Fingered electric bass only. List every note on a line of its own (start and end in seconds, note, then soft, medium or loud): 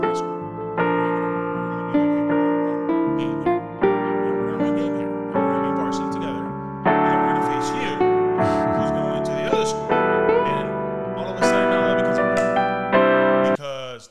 0.03 0.43 F2 medium
0.41 0.77 A1 medium
0.79 1.32 A#1 medium
1.36 1.54 A#1 medium
1.55 3.03 A#1 medium
3.07 3.42 D2 medium
3.45 3.80 A1 medium
3.83 4.36 A#1 medium
4.40 4.57 A#1 medium
4.58 5.31 A#1 loud
5.35 6.07 A1 loud
6.11 6.46 A1 medium
6.49 6.84 C#2 medium
6.87 7.40 D2 loud
7.43 7.96 B1 medium
8.00 8.73 A1 medium
8.76 9.12 D2 loud
9.14 9.50 D2 medium
9.52 9.88 D2 medium
9.91 10.44 E2 loud
10.47 11.00 D2 medium
11.04 11.76 B1 medium
11.80 12.16 B1 medium
12.18 12.54 B1 medium
12.56 12.92 B1 medium
12.94 13.47 C2 loud
13.51 13.55 A1 medium